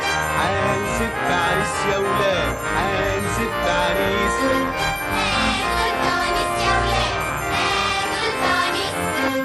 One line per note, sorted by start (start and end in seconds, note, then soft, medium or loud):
0.00 0.47 D#2 medium
0.00 0.47 D#3 medium
0.00 0.15 G4 medium
0.12 0.24 A#4 medium
0.26 1.02 D#4 medium
0.26 0.39 C5 medium
0.40 0.53 D5 medium
0.54 0.73 C2 medium
0.54 0.73 C3 medium
0.54 0.73 D#5 medium
0.83 1.02 A#1 medium
0.83 1.02 A#2 medium
0.83 0.96 C5 medium
0.99 1.12 A#4 medium
1.13 1.32 C2 medium
1.13 1.32 C3 medium
1.13 1.65 G#4 medium
1.43 1.61 D#2 medium
1.43 1.61 D#3 medium
1.43 1.56 A#4 medium
1.58 1.71 C5 medium
1.72 1.91 D2 medium
1.72 1.91 D3 medium
1.72 1.91 G4 medium
1.72 1.91 D5 medium
2.02 2.21 C2 medium
2.02 2.21 C3 medium
2.02 2.15 F4 medium
2.02 2.21 D#5 medium
2.18 2.30 D#4 medium
2.32 2.51 A#1 medium
2.32 2.50 A#2 medium
2.32 2.50 D4 medium
2.32 2.51 F5 medium
2.62 2.81 G#1 medium
2.62 2.80 G#2 medium
2.62 2.75 D#4 medium
2.62 2.81 A#4 medium
2.76 2.89 F4 medium
2.91 3.10 G1 medium
2.91 3.10 G2 medium
2.91 3.04 D#4 medium
2.91 3.42 D#5 medium
3.05 3.19 D4 medium
3.20 3.39 A#1 medium
3.20 3.39 A#2 medium
3.20 3.34 D#4 medium
3.36 3.49 F4 medium
3.50 3.63 A#1 medium
3.50 3.63 A#2 medium
3.50 4.02 D4 medium
3.50 3.69 D5 medium
3.64 3.78 F1 medium
3.64 3.78 F2 medium
3.80 3.93 G1 medium
3.80 3.93 G2 medium
3.80 4.58 A#4 medium
3.94 4.08 A1 medium
3.94 4.08 A2 medium
4.10 4.29 A#1 medium
4.10 4.29 A#2 medium
4.10 4.62 F4 medium
4.40 4.54 G1 medium
4.40 4.54 G2 medium
4.55 4.69 F1 medium
4.55 4.69 F2 medium
4.70 4.89 D#1 medium
4.70 4.89 D#2 medium
4.70 4.89 D#4 medium
4.70 5.23 G5 medium
5.00 5.13 F1 medium
5.00 5.13 F2 medium
5.00 5.19 D4 medium
5.15 5.28 G1 medium
5.15 5.28 G2 medium
5.30 5.49 A1 medium
5.30 5.49 A2 medium
5.30 5.49 C4 medium
5.30 5.49 F5 medium
5.61 5.79 A#1 medium
5.61 5.79 A#2 medium
5.61 6.89 F4 medium
5.61 5.74 D#5 medium
5.75 5.88 D5 medium
5.90 6.09 C2 medium
5.90 6.09 C3 medium
5.90 6.09 C5 medium
6.20 6.39 F1 medium
6.20 6.39 F2 medium
6.20 6.33 D5 medium
6.35 6.48 D#5 medium
6.49 7.02 A#1 medium
6.49 7.01 A#2 medium
6.49 6.63 D5 medium
6.64 6.77 C5 medium
6.79 6.93 D5 medium
6.93 7.07 D#5 medium
7.10 7.23 D#2 medium
7.10 7.23 D#3 medium
7.10 7.29 D#4 medium
7.10 7.29 G5 medium
7.25 7.39 D2 medium
7.25 7.38 D3 medium
7.40 7.53 D#2 medium
7.40 7.53 D#3 medium
7.40 8.18 G4 medium
7.40 7.59 F5 medium
7.54 7.68 F2 medium
7.54 7.68 F3 medium
7.69 7.89 G2 medium
7.69 7.89 G3 medium
7.69 7.89 D#5 medium
8.00 8.14 D#2 medium
8.00 8.14 D#3 medium
8.00 8.19 D5 medium
8.15 8.29 D2 medium
8.15 8.29 D3 medium
8.30 8.49 C2 medium
8.30 8.49 C3 medium
8.30 8.49 A4 medium
8.30 8.82 C5 medium
8.61 8.74 D2 medium
8.61 8.74 D3 medium
8.61 8.80 F4 medium
8.75 8.89 D#2 medium
8.75 8.89 D#3 medium
8.90 9.09 F2 medium
8.90 9.10 F3 medium
8.90 9.04 D4 medium
8.90 9.28 A4 medium
9.05 9.18 D#4 medium
9.20 9.28 D#2 medium
9.20 9.28 D#3 medium
9.20 9.28 F4 medium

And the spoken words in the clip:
حنزف عريس يا ولاد حنزف عريس هاتوا الفوانيس يا ولاد هاتوا الفوانيس.